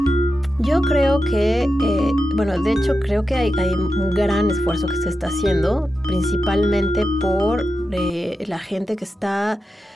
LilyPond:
<<
  \new Staff \with { instrumentName = "Vibraphone" } { \time 7/4 \key c \phrygian \tempo 4 = 155 f'4 r8 des'8 f'8 ees'8 f'8 f'8 des'8 ees'8 des'8 ees'4 des'8 | g'4 r8 ees'8 f'8 ees'8 f'8 f'8 ees'8 f'8 ees'8 f'4 ees'8 | g'4 r8 ees'8 f'8 ees'8 f'8 f'8 ees'8 f'8 ees'8 f'4 ees'8 | }
  \new Staff \with { instrumentName = "Fingered electric bass" } { \clef bass \time 7/4 \key c \phrygian des,1.~ des,4 | c,1.~ c,4 | c,1.~ c,4 | }
>>